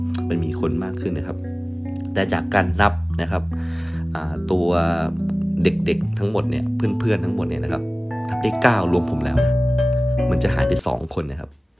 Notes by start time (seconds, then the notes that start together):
Already playing: F#2 B3 B5
0.18 F#4
0.60 B3
1.02 C#4
1.44 B3
1.85 C#4
2.27 B3
2.68 E2
3.10 E3
3.51 B3
3.93 E3
4.36 G3
4.77 E3
5.19 G3
5.61 E3
6.03 A2
6.44 B3
6.85 A4
7.27 B3
7.69 E4
8.11 B3 A5
8.32 F#5
8.53 E4 E5
8.73 D5
8.94 B3
9.35 B1 B2 D5
9.78 D5
10.18 B3 D4 F#4 C#5
10.61 C#5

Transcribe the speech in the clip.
มันมีคนมากขึ้นนะครับแต่จากการนับนะครับตัวเด็กๆทั้งหมดเนี่ยเพื่อนๆทั้งหมดเนี่ยนะครับนับได้เก้ารวมผมแล้วนะมันจะหายไปสองคนนะครับ